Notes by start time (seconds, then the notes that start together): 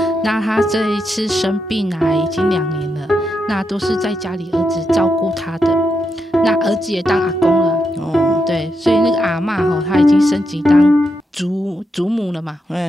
Already playing: E4
0.57 G#4
1.29 F#4
2.01 E4
2.38 F#4
3.10 G#4
3.82 F#4
4.53 E4
4.89 E4
5.62 E4
6.34 E4
7.06 F#4
7.42 E4
8.14 E4
8.86 E4
9.58 F#4
9.94 D4
10.65 D4